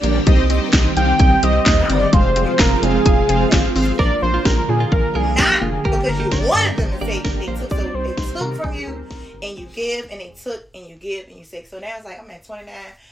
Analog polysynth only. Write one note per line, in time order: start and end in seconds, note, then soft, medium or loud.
0.04 0.20 A#3 medium
0.04 0.20 D4 medium
0.04 0.20 G4 medium
0.04 0.20 A#4 medium
0.04 0.20 D5 medium
0.27 0.43 C4 loud
0.27 0.43 D#4 loud
0.27 0.43 G4 loud
0.27 0.43 C5 loud
0.27 0.43 D#5 loud
0.50 0.67 C4 medium
0.50 0.67 D#4 medium
0.50 0.67 G4 medium
0.50 0.67 C5 medium
0.50 0.67 D#5 loud
0.73 0.90 C4 loud
0.73 0.90 D#4 medium
0.73 0.90 G4 medium
0.73 0.90 C5 medium
0.73 0.90 D#5 loud
0.97 1.13 C4 loud
0.97 1.13 D#4 medium
0.97 1.13 G4 medium
0.97 1.13 C5 loud
0.97 1.13 F5 loud
1.20 1.37 C4 medium
1.20 1.37 D#4 medium
1.20 1.37 G4 medium
1.20 1.37 C5 medium
1.20 1.37 D#5 medium
1.43 1.60 C4 loud
1.43 1.60 D#4 medium
1.43 1.60 G4 medium
1.43 1.60 C5 medium
1.43 1.60 D#5 loud
1.66 1.83 C4 medium
1.66 1.83 D#4 medium
1.66 1.83 G4 medium
1.66 1.83 C5 medium
1.66 1.83 D#5 medium
1.90 2.06 C4 medium
1.90 2.06 D#4 medium
1.90 2.06 G4 medium
1.90 2.06 C5 medium
1.90 2.06 D#5 medium
2.13 2.30 C4 loud
2.13 2.30 F4 medium
2.13 2.30 G#4 medium
2.13 2.30 C5 medium
2.13 2.30 F5 loud
2.36 2.53 C4 medium
2.36 2.53 F4 medium
2.36 2.53 G#4 medium
2.36 2.53 C5 medium
2.36 2.53 F5 medium
2.59 2.76 C4 medium
2.59 2.76 F4 medium
2.59 2.76 G#4 medium
2.59 2.76 C5 medium
2.59 2.76 F5 medium
2.83 2.99 C4 loud
2.83 2.99 F4 medium
2.83 2.99 G#4 medium
2.83 2.99 C5 medium
2.83 2.99 F5 loud
3.06 3.23 C4 medium
3.06 3.23 F4 medium
3.06 3.23 G#4 medium
3.06 3.23 C5 medium
3.06 3.23 F5 medium
3.29 3.46 C4 loud
3.29 3.46 F4 loud
3.29 3.46 G#4 medium
3.29 3.46 C5 medium
3.29 3.46 F5 loud
3.53 3.69 C4 medium
3.53 3.69 F4 medium
3.53 3.69 G#4 medium
3.53 3.69 C5 medium
3.53 3.69 F5 loud
3.76 3.92 C4 loud
3.76 3.92 F4 medium
3.76 3.92 G#4 medium
3.76 3.92 C5 medium
3.76 3.92 F5 loud
3.99 4.16 A#3 medium
3.99 4.16 D4 medium
3.99 4.16 F4 medium
3.99 4.16 A#4 loud
4.22 4.39 A#3 medium
4.22 4.39 D4 medium
4.22 4.39 F4 medium
4.22 4.39 A#4 medium
4.45 4.62 A#3 medium
4.45 4.62 D4 medium
4.45 4.62 F4 medium
4.45 4.62 G#4 medium
4.69 4.85 A#3 medium
4.69 4.85 D4 medium
4.69 4.85 F4 medium
4.69 4.85 A#4 medium
4.92 5.09 A#3 medium
4.92 5.09 D4 medium
4.92 5.09 F4 medium
4.92 5.09 A#4 medium
5.15 5.32 A#3 loud
5.15 5.32 D4 medium
5.15 5.32 F4 medium
5.15 5.32 A#4 loud
5.39 5.55 A#3 medium
5.39 5.55 D4 medium
5.39 5.55 F4 medium
5.39 5.55 A#4 loud
5.62 5.78 A#3 medium
5.62 5.79 D4 medium
5.62 5.79 F4 medium
5.62 5.79 A#4 medium
5.85 6.02 A#3 medium
5.85 6.02 D4 medium
5.85 6.02 G4 medium
5.85 6.02 A#4 loud
6.08 6.25 A#3 medium
6.08 6.25 D4 medium
6.08 6.25 G4 medium
6.08 6.25 A#4 medium
6.31 6.48 A#3 medium
6.31 6.48 D4 medium
6.31 6.48 G4 medium
6.31 6.48 A#4 medium
6.55 6.71 A#3 medium
6.55 6.71 D4 medium
6.55 6.71 G4 medium
6.55 6.71 A#4 medium
6.78 6.95 A#3 medium
6.78 6.95 D4 medium
6.78 6.95 G4 medium
6.78 6.95 C5 medium
7.01 7.18 A#3 loud
7.01 7.18 D4 loud
7.01 7.18 G4 loud
7.01 7.18 A#4 loud
7.24 7.41 A#3 loud
7.24 7.41 D4 loud
7.24 7.41 G4 loud
7.24 7.41 A#4 loud
7.48 7.64 A#3 loud
7.48 7.64 D4 medium
7.48 7.64 G4 medium
7.48 7.64 A#4 loud
7.71 7.88 C4 medium
7.71 7.88 D#4 medium
7.71 7.88 G4 medium
7.71 7.88 C5 loud
7.94 8.11 C4 medium
7.94 8.11 D#4 medium
7.94 8.11 G4 medium
7.94 8.11 C5 medium
8.17 8.34 C4 medium
8.17 8.34 D#4 medium
8.17 8.34 G4 medium
8.17 8.34 C5 medium
8.41 8.58 C4 medium
8.41 8.58 D#4 medium
8.41 8.58 G4 medium
8.41 8.58 D5 medium
8.64 8.81 C4 medium
8.64 8.81 D#4 medium
8.64 8.81 G4 medium
8.64 8.81 C5 medium
8.87 9.04 C4 loud
8.87 9.04 D#4 medium
8.87 9.04 G4 medium
8.87 9.04 C5 loud
9.10 9.27 C4 medium
9.10 9.27 D#4 medium
9.10 9.27 G4 medium
9.10 9.27 C5 loud
9.34 9.50 C4 medium
9.34 9.50 D#4 medium
9.34 9.50 G4 medium
9.34 9.50 C5 medium
9.57 9.74 C4 medium
9.57 9.74 F4 medium
9.57 9.74 G#4 medium
9.57 9.74 C5 loud
9.80 9.97 C4 medium
9.80 9.97 F4 medium
9.80 9.97 G#4 medium
9.80 9.97 A#4 medium
10.04 10.20 C4 medium
10.04 10.20 F4 medium
10.04 10.20 G#4 medium
10.04 10.20 C5 medium
10.27 10.43 C4 medium
10.27 10.43 F4 medium
10.27 10.43 G#4 medium
10.27 10.43 C5 loud
10.50 10.67 C4 medium
10.50 10.67 F4 medium
10.50 10.67 G#4 medium
10.50 10.67 C5 loud
10.73 10.90 C4 loud
10.73 10.90 F4 loud
10.73 10.90 G#4 loud
10.73 10.90 C5 loud
10.96 11.13 C4 loud
10.96 11.13 F4 loud
10.96 11.13 G#4 loud
10.96 11.13 C5 loud
11.20 11.37 C4 medium
11.20 11.37 G#4 medium
11.20 11.37 C5 loud